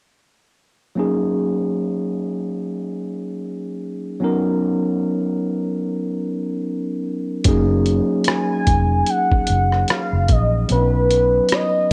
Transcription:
0.95 tine electric piano F#3 A#3 C#4 D#4
0.99 tine electric piano G#4
4.20 tine electric piano F#3 B3 C#4 D#4
4.24 tine electric piano A#4
7.44 fingered electric bass F#1, tine electric piano F#3 A#3 C#4 D#4 G#4, kick, closed hi-hat
7.86 closed hi-hat
8.24 soft synth lead G#5, cross-stick, closed hi-hat
8.67 fingered electric bass F1, kick, closed hi-hat
9.06 soft synth lead F#5, closed hi-hat
9.32 kick
9.47 fingered electric bass F#1, closed hi-hat
9.72 cross-stick
9.88 soft synth lead F5, cross-stick, closed hi-hat
10.13 fingered electric bass F#1
10.29 fingered electric bass A#1, soft synth lead D#5, kick, closed hi-hat
10.68 fingered electric bass B1, tine electric piano F#3 B3 C#4 D4 B4, closed hi-hat
10.72 soft synth lead B4
10.77 tine electric piano D#4
11.10 closed hi-hat
11.48 cross-stick, closed hi-hat
11.54 soft synth lead D#5

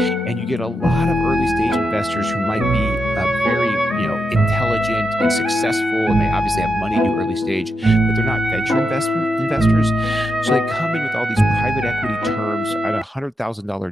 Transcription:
Already playing: harp F#2 F#3 A3 B3, viola section B3, violin section A4 B4, oboe F#5
0.39 harp A3
0.83 double bass section E1, harp E2, cello section E2, oboe G#5
1.27 harp G#3
1.70 viola section B3, harp B3, violin section G#4 B4, oboe E5
2.16 harp G#3
2.60 double bass section B1, harp B2, cello section B2, oboe C#5
3.04 harp G#3
3.47 harp B3, viola section B3, violin section G#4 B4
3.91 harp G#3, oboe D#5
4.35 double bass section G#1, harp G#2, cello section G#2, oboe E5
4.79 harp B3
5.21 viola section B3, harp E4, violin section E4 B4, oboe F#5
5.45 oboe G#5
5.66 harp B3, oboe F#5
6.07 double bass section G#1, harp G#2, cello section G#2, oboe G#5
6.54 harp G#3
6.96 viola section B3, violin section E4 B4, harp E4
7.42 harp B3
7.84 double bass section A1, cello section A2, harp A2, oboe F#5
8.29 harp C4
8.71 viola section C4, violin section E4 A4, harp E4, oboe E5
9.16 harp C4
9.60 double bass section A1, cello section A2, harp A2, oboe D#5
10.03 harp B3
10.47 viola section B3, harp F#4, violin section F#4 B4
10.71 oboe E5
10.92 harp B3, oboe F#5
11.37 double bass section G#1, harp G#2, cello section G#2, oboe G#5
11.81 harp B3, oboe F#5
12.03 oboe D#5
12.24 viola section B3, harp E4, violin section E4 B4, oboe E5
12.70 harp B3

